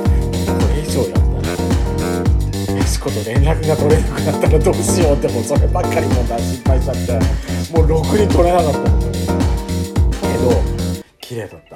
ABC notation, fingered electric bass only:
X:1
M:4/4
L:1/16
Q:"Swing 16ths" 1/4=109
K:Fmix
V:1 name="Fingered electric bass" clef=bass
F,,,2 F,, F,, F,,, z F,, z F,,,2 F,, F,, F,,,2 F,,2 | G,,,2 G,, G,, G,,, z G,, z G,,,2 G,, G,, G,,, z G,, z | G,,,2 G,, G,, G,,, z G,, z G,,,2 G,, G,, G,,, z F,, z | F,,,2 F,, F,, F,,, z F,, z F,,,2 F,, F,, F,,, z F,, z |
F,,,2 F,, F,, F,,, z F,, z F,,, z F,, F,, F,,,2 F,, z |]